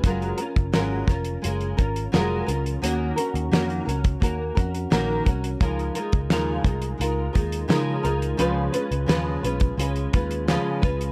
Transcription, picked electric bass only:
X:1
M:4/4
L:1/16
Q:1/4=86
K:Db
V:1 name="Picked electric bass" clef=bass
G,,,2 z G,,, A,,,2 F,,,2 G,,,2 A,,,2 F,,,2 D,,2 | E,,2 z E,, F,,2 D,,2 E,,2 F,,2 B,,,2 C,,2 | D,,2 z D,, E,,2 C,,2 D,,2 E,,2 D,2 D,,2 | D,,2 z D,, E,,2 _C,,2 D,,2 E,,3 z D,,2 |]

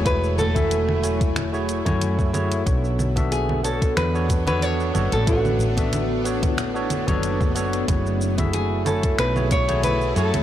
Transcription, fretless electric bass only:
X:1
M:4/4
L:1/16
Q:"Swing 16ths" 1/4=92
K:Bdor
V:1 name="Fretless electric bass" clef=bass
E,,,8- E,,,3 F,,4- F,, | B,,,8 E,,6 F,,, A,,,- | A,,,8- A,,,3 F,,,4- F,,, | F,,,8 B,,,6 F,, E,,, |]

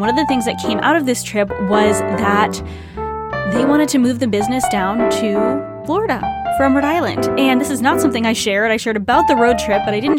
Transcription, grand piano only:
X:1
M:4/4
L:1/8
Q:"Swing" 1/4=165
K:Em
V:1 name="Grand piano"
a g3 z4 | B2 e c B z3 | A2 d c B z3 | g f e e4- e |
z2 g =f e ^g z2 | z8 | z2 a =f _e g z2 |]
V:2 name="Grand piano"
z3 [F,A,C_E] z4 | z [G,A,DF]3 [G,A,DF] z3 | z3 [=F,_B,=B,_E] z4 | z3 [G,A,DE] z [G,A,DE] z2 |
z6 z [G,B,CE]- | [G,B,CE]2 z [G,B,CE] z4 | z6 z [G,A,DF] |]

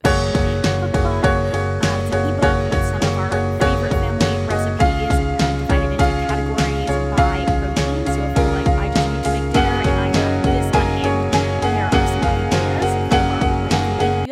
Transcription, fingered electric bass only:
X:1
M:4/4
L:1/8
Q:"Swing 16ths" 1/4=101
K:Gblyd
V:1 name="Fingered electric bass" clef=bass
G,,, G,,, G,,, G,,, G,,, G,,, G,,, G,,, | G,,, G,,, G,,, G,,, G,,, G,,, G,,, G,,, | D,, D,, D,, D,, D,, D,, D,, D,, | D,, D,, D,, D,, D,, D,, D,, D,, |
G,,, G,,, G,,, G,,, G,,, G,,, G,,, G,,, | G,,, G,,, G,,, G,,, G,,, G,,, G,,, G,,, |]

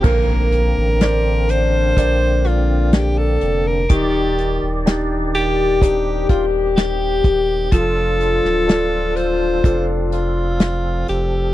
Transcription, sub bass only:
X:1
M:4/4
L:1/16
Q:1/4=62
K:Bb
V:1 name="Sub bass" clef=bass
B,,,3 A,,,4- A,,, B,,,6 F,,,2 | E,,,3 E,,,6- E,,, E,,,4 E,,,2 | F,,,3 D,,,4- D,,, F,,,6 F,,,2 |]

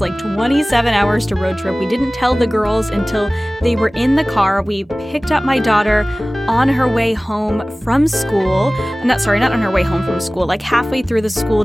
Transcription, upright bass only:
X:1
M:4/4
L:1/8
Q:1/4=186
K:Am
V:1 name="Upright bass" clef=bass
D,,4 A,,,2 A,,,2 | E,,4 B,,,2 E,,2 | A,,,4 E,,2 E,,2 | A,,,4 E,,2 E,,2 |
D,,4 A,,,2 A,,,2 | A,,,4 E,,2 E,,2 | A,,,4 C,,2 E,,2 | A,,,4 C,,2 E,,2 |
D,,4 F,,2 A,,,2 |]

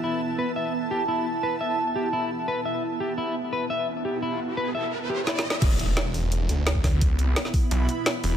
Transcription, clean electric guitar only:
X:1
M:4/4
L:1/8
Q:1/4=172
K:Clyd
V:1 name="Clean electric guitar"
E z B e z G E z | B e z G E z B e | z G E z B e z G | E z B e z G E z |
z8 | z8 |]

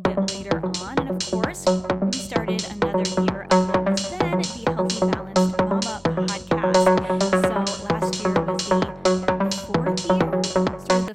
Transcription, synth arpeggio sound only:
X:1
M:4/4
L:1/16
Q:1/4=130
K:Edor
V:1 name="Synth arpeggio sound" clef=bass
F, G, z2 E, F, z2 E, F, z F, z2 F, z | F, G, z2 E, F, z2 E, F, z F, z2 F, z | F, G, z2 E, F, z2 E, F, z F, z2 F, z | F, G, z2 E, F, z2 E, F, F, F, z F, G, F, |
F, G, z2 E, F, z F, E, F, z F, z2 F, z | F, G, z2 E, F, z F, E, F, z F, z2 F, z |]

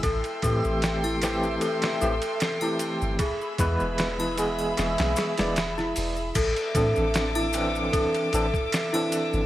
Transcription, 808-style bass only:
X:1
M:4/4
L:1/16
Q:"Swing 16ths" 1/4=76
K:C
V:1 name="808-style bass" clef=bass
A,,, z A,, A,,,4- A,,, z2 A,,, z4 G,,, | z2 E,, E,,,4- E,,, E,,, B,,, z E,,,3 E,,,2 | A,,, z A,, A,,,4- A,,, z2 A,,, z4 G,,, |]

